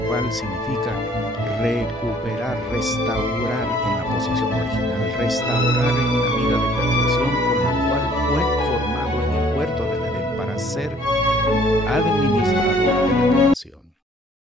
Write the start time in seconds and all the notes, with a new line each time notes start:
0.00 E4 A4 C5 C6
0.21 A1 A2 E4 A4
0.44 A1 A2 E4 A4 D5 A5
0.67 A1 A2 E4 A4
0.90 A1 A2 D4 B4 F5
1.14 A1 A2 D4 B4
1.36 A1 A2 D4 G#4 E5
1.58 A1 A2 D4 G#4
1.81 A1 A2 D4 G#4 B4 D5
2.03 A1 A2 D4 G#4
2.25 A1 A2 D4 G#4 D5
2.48 A1 A2 D4 G#4
2.69 A1 A2 C4 A4 C5 D6
2.92 A1 A2 C4 A4
3.15 A1 A2 C4 A4 E5 C6
3.38 A1 A2 C4 A4
3.60 B1 B2 D4 G#4 B5
3.82 B1 B2 D4 G#4
4.05 A1 A2 C4 A4 D5 A5
4.27 A1 A2 C4 A4
4.50 A1 A2 C4 A4 C5 E5
4.71 A1 A2 C4 A4
4.94 A1 A2 C4 A4 E5
5.17 A1 A2 C4 A4
5.39 B1 B2 E4 G#4 B4 E6
5.62 D4 B4
5.85 E4 G#4 D6
6.08 D4 B4
6.30 A1 A2 C#4 A4 C#5 C#6
6.53 E4 C#5
6.75 B1 B2 D4 G#4 B4 D6
6.99 E4 B4
7.21 D4 G#4 B5
7.44 E4 B4
7.67 C#2 C#4 A4 E5 A5
7.90 E4 C#5
8.12 D2 D4 A4 D5 B5
8.35 F#4 B4
8.58 D4 A4 B4 G#5
8.82 F#4 B4
9.05 D#2 F#4 B4 C#5 F#5
9.30 A4 D#5
9.55 E1 E2 B4 E5
9.80 A4
10.05 A2 B4
10.29 G#2 A4
10.54 F#2 E4 B4
10.78 E2 G#4 E5
11.01 A1 C#4 C#5 C#6
11.48 A3 A4 A5
11.94 G#1 G#3 G#4 G#5
12.40 F#1 F#3 F#4 F#5
12.87 C#3 C#4 C#5
13.09 B2 B3 B4
13.32 C#3 C#4 C#5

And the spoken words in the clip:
cual significa recuperar, restaurar en la posición original, restaurar en la vida de perfección con la cual fue formado en el huerto del Edén para ser administrador de la creación.